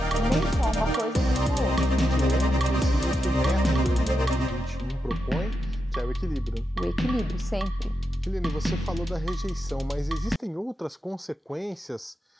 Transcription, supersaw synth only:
0.11 0.93 D#4 medium
0.11 0.93 A#4 medium
0.11 0.93 D5 medium
0.11 0.93 F5 medium
0.11 0.93 G5 medium
1.15 1.75 C4 medium
1.15 1.75 C5 medium
1.15 1.75 D5 medium
1.15 1.75 D#5 medium
1.15 1.75 A#5 loud
1.78 2.79 C4 medium
1.78 2.79 C5 medium
1.78 2.79 D5 medium
1.78 2.79 D#5 medium
1.78 2.79 A#5 medium
2.82 3.42 C4 medium
2.82 3.42 C5 medium
2.82 3.42 D5 medium
2.82 3.42 D#5 medium
2.82 3.42 A#5 loud
3.44 4.46 C4 medium
3.44 4.46 C5 medium
3.44 4.46 D5 medium
3.44 4.46 D#5 medium
3.44 4.46 A#5 medium

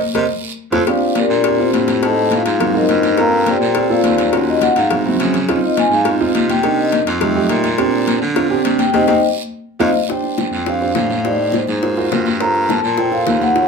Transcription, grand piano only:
0.15 0.25 A#4 medium
0.15 0.24 C5 medium
0.15 0.25 D#5 medium
0.72 0.82 F4 loud
0.72 0.82 A4 loud
0.72 0.82 C5 loud
0.87 1.28 C4 medium
0.87 1.28 D4 medium
0.87 1.28 G4 medium
1.45 1.55 C4 medium
1.45 1.55 D4 medium
1.45 1.55 G4 medium
1.59 1.90 C4 medium
1.59 1.90 D4 medium
1.59 1.90 F4 medium
2.02 2.43 C4 medium
2.02 2.43 D#4 medium
2.02 2.43 G4 medium
2.60 2.70 A#3 medium
2.60 2.70 C4 medium
2.60 2.70 F4 medium
2.60 2.70 F#4 medium
2.74 3.05 A#3 medium
2.74 3.05 C4 medium
2.74 3.05 F4 medium
2.74 3.05 F#4 medium
3.18 3.58 A#3 medium
3.18 3.58 C4 medium
3.18 3.59 F4 medium
3.18 3.58 A4 medium
3.76 3.86 A#3 medium
3.76 3.86 C4 medium
3.76 3.86 F4 medium
3.76 3.86 A4 medium
3.90 4.20 A#3 medium
3.90 4.20 C4 medium
3.90 4.20 F4 medium
3.90 4.20 A4 medium
4.33 4.74 C#4 medium
4.33 4.74 F4 medium
4.33 4.74 F#4 loud
4.92 5.01 C4 medium
4.92 5.02 E4 medium
4.92 5.02 F#4 medium
5.05 5.36 C4 loud
5.05 5.36 E4 medium
5.05 5.36 F#4 loud
5.49 5.89 C4 medium
5.49 5.89 D#4 medium
5.49 5.89 F4 loud
6.06 6.16 C4 medium
6.06 6.16 D#4 medium
6.06 6.16 F4 medium
6.20 6.51 C4 loud
6.20 6.51 D#4 medium
6.20 6.51 F4 loud
6.63 7.04 A#3 medium
6.63 7.04 D4 medium
6.63 7.04 D#4 medium
7.22 7.32 A3 medium
7.22 7.32 D#4 medium
7.22 7.32 G4 medium
7.35 7.66 A3 medium
7.35 7.66 D#4 medium
7.35 7.66 G4 loud
7.78 8.19 C4 loud
7.78 8.19 D4 medium
7.78 8.19 G4 loud
8.36 8.46 C4 medium
8.36 8.46 D4 medium
8.36 8.46 F4 medium
8.50 8.81 C4 medium
8.50 8.81 D4 medium
8.50 8.81 G4 loud
8.94 9.03 C4 loud
8.94 9.03 D#4 loud
8.94 9.03 G4 loud
9.09 9.18 C4 loud
9.09 9.18 D#4 loud
9.09 9.18 G4 loud
9.79 9.89 C4 loud
9.79 9.89 D#4 loud
9.79 9.89 F4 loud
10.09 10.49 D4 medium
10.09 10.49 G4 medium
10.09 10.49 C5 medium
10.66 10.77 D4 medium
10.66 10.77 G4 medium
10.66 10.77 C5 medium
10.81 11.11 D4 medium
10.81 11.11 G4 medium
10.81 11.12 C5 medium
11.24 11.65 D#4 medium
11.24 11.65 G4 medium
11.24 11.65 C5 medium
11.82 11.93 F4 medium
11.82 11.92 F#4 medium
11.82 11.93 A#4 medium
11.82 11.92 C5 medium
11.97 12.27 F4 medium
11.97 12.27 F#4 medium
11.97 12.27 A#4 medium
11.97 12.27 C5 medium
12.41 12.81 F4 medium
12.41 12.81 A4 medium
12.41 12.81 A#4 medium
12.41 12.81 C5 medium
12.98 13.08 F4 medium
12.98 13.08 A4 medium
12.98 13.08 A#4 medium
12.98 13.08 C5 medium
13.12 13.42 F4 medium
13.12 13.42 A4 medium
13.12 13.42 A#4 medium
13.12 13.42 C5 medium
13.55 13.67 F4 medium
13.55 13.67 F#4 medium
13.55 13.67 C#5 medium

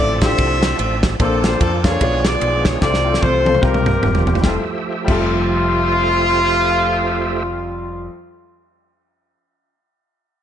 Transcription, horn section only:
0.00 0.35 F4 medium
0.00 0.21 A4 medium
0.00 0.20 D5 loud
0.22 0.99 A4 medium
0.22 0.99 C5 medium
0.22 1.03 E5 loud
1.20 1.97 C4 medium
1.20 1.97 D4 medium
1.20 1.42 A4 medium
1.44 1.59 C5 loud
1.60 1.83 A4 loud
1.84 2.25 F4 medium
1.84 2.24 G#4 medium
1.84 2.25 C#5 loud
2.25 2.78 F4 medium
2.25 2.78 G#4 medium
2.25 2.66 D5 loud
2.65 2.82 C#5 loud
2.82 3.22 F4 medium
2.82 3.22 A4 medium
2.82 3.22 D5 loud
3.22 3.60 F4 medium
3.22 3.60 A4 medium
3.22 3.63 C5 loud
3.63 4.40 F4 medium
3.63 4.40 G4 medium
3.63 4.27 A#4 medium
4.43 4.57 F4 medium
5.07 8.07 F4 loud

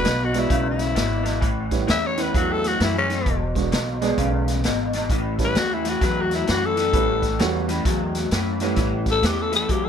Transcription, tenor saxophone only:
0.00 0.26 B4 medium
0.25 0.40 F#4 medium
0.39 0.67 E4 medium
0.70 1.57 E4 medium
1.91 2.08 E5 medium
2.07 2.23 C#5 medium
2.21 2.35 B4 medium
2.37 2.54 F#4 medium
2.53 2.69 A4 medium
2.68 2.81 F#4 medium
2.83 2.97 E4 medium
2.98 3.42 C#4 medium
5.44 5.59 B4 medium
5.58 5.75 F#4 medium
5.74 5.91 E4 medium
5.89 6.07 F#4 medium
6.05 6.23 B4 medium
6.21 6.34 F#4 medium
6.35 6.52 E4 medium
6.51 6.67 F#4 medium
6.66 7.54 A4 medium
9.11 9.28 A4 medium
9.26 9.44 G4 medium
9.43 9.55 A4 medium
9.56 9.73 A4 loud
9.71 9.87 G4 medium
9.85 9.89 A4 medium

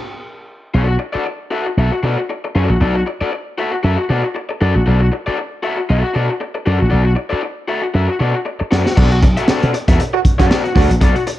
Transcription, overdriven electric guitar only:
0.74 0.95 F#4 medium
0.74 0.87 A4 medium
0.74 0.86 D5 medium
0.88 muted overdriven electric guitar stroke soft
0.99 muted overdriven electric guitar stroke soft
1.13 1.24 F#4 soft
1.13 1.25 A4 medium
1.13 1.25 D5 medium
1.26 muted overdriven electric guitar stroke soft
1.51 1.67 F#4 medium
1.51 1.66 A4 medium
1.51 1.66 E5 medium
1.67 muted overdriven electric guitar stroke soft
1.78 1.98 F#4 medium
1.78 1.92 A4 medium
1.78 1.92 E5 medium
1.92 muted overdriven electric guitar stroke soft
2.03 2.19 F#4 medium
2.03 2.18 A4 medium
2.03 2.17 D5 medium
2.18 muted overdriven electric guitar stroke medium
2.30 muted overdriven electric guitar stroke soft
2.44 muted overdriven electric guitar stroke soft
2.55 2.76 F#4 medium
2.55 2.70 A4 medium
2.55 2.69 D5 medium
2.70 muted overdriven electric guitar stroke soft
2.80 3.01 F#4 medium
2.80 2.95 A4 medium
2.80 2.94 D5 medium
2.96 muted overdriven electric guitar stroke soft
3.06 muted overdriven electric guitar stroke soft
3.21 3.30 F#4 soft
3.21 3.31 A4 soft
3.21 3.32 D5 medium
3.32 muted overdriven electric guitar stroke soft
3.58 3.74 F#4 medium
3.58 3.72 A4 medium
3.58 3.72 E5 medium
3.72 muted overdriven electric guitar stroke soft
3.83 4.04 F#4 medium
3.83 3.98 A4 medium
3.83 3.97 E5 medium
3.98 muted overdriven electric guitar stroke medium
4.09 4.26 F#4 medium
4.09 4.23 A4 medium
4.09 4.22 D5 medium
4.23 muted overdriven electric guitar stroke soft
4.35 muted overdriven electric guitar stroke soft
4.49 muted overdriven electric guitar stroke soft
4.61 4.81 F#4 medium
4.61 4.75 A4 medium
4.61 4.74 D5 medium
4.75 muted overdriven electric guitar stroke soft
4.86 5.06 F#4 medium
4.86 5.01 A4 medium
4.86 5.00 D5 medium
5.01 muted overdriven electric guitar stroke soft
5.12 muted overdriven electric guitar stroke soft
5.26 5.37 F#4 medium
5.26 5.37 A4 medium
5.26 5.38 D5 medium
5.38 muted overdriven electric guitar stroke soft
5.63 5.80 F#4 medium
5.63 5.77 A4 medium
5.63 5.78 E5 medium
5.78 muted overdriven electric guitar stroke soft
5.89 6.10 F#4 medium
5.89 6.03 A4 medium
5.89 6.03 E5 medium
6.04 muted overdriven electric guitar stroke soft
6.14 6.31 F#4 medium
6.14 6.30 A4 medium
6.14 6.29 D5 medium
6.30 muted overdriven electric guitar stroke soft
6.40 muted overdriven electric guitar stroke soft
6.55 muted overdriven electric guitar stroke soft
6.66 6.86 F#4 medium
6.66 6.79 A4 medium
6.66 6.78 D5 medium
6.79 muted overdriven electric guitar stroke soft
6.90 7.11 F#4 medium
6.90 7.04 A4 medium
6.90 7.03 D5 loud
7.04 muted overdriven electric guitar stroke soft
7.15 muted overdriven electric guitar stroke soft
7.29 7.41 F#4 soft
7.29 7.42 A4 medium
7.29 7.42 D5 medium
7.42 muted overdriven electric guitar stroke soft
7.68 7.85 F#4 medium
7.68 7.82 A4 medium
7.68 7.82 E5 medium
7.83 muted overdriven electric guitar stroke soft
7.94 8.15 F#4 medium
7.94 8.09 A4 medium
7.94 8.09 E5 medium
8.09 muted overdriven electric guitar stroke soft
8.19 8.36 F#4 medium
8.19 8.34 A4 medium
8.19 8.33 D5 medium
8.35 muted overdriven electric guitar stroke soft
8.45 muted overdriven electric guitar stroke soft
8.60 muted overdriven electric guitar stroke soft
8.71 8.91 F#4 medium
8.71 8.85 A4 medium
8.71 8.84 D5 medium
8.85 muted overdriven electric guitar stroke soft
8.96 9.17 F#4 medium
8.96 9.11 A4 loud
8.96 9.10 D5 loud
9.11 muted overdriven electric guitar stroke soft
9.23 muted overdriven electric guitar stroke medium
9.37 9.47 F#4 medium
9.37 9.48 A4 medium
9.37 9.49 E5 medium
9.48 9.68 F#4 medium
9.48 9.69 A4 loud
9.48 9.69 D5 loud
9.73 muted overdriven electric guitar stroke medium
9.88 9.99 F#4 medium
9.88 10.00 A4 medium
9.88 10.01 E5 medium
10.00 muted overdriven electric guitar stroke soft
10.13 muted overdriven electric guitar stroke medium
10.39 10.49 F#4 medium
10.39 10.49 A4 medium
10.39 10.50 D5 medium
10.50 10.70 F#4 medium
10.50 10.64 A4 loud
10.50 10.63 D5 loud
10.64 muted overdriven electric guitar stroke soft
10.75 10.92 F#4 medium
10.75 10.90 A4 medium
10.75 10.89 D5 medium
10.90 muted overdriven electric guitar stroke soft
11.01 11.21 F#4 medium
11.01 11.15 A4 medium
11.01 11.15 D5 loud
11.16 muted overdriven electric guitar stroke soft
11.27 muted overdriven electric guitar stroke soft

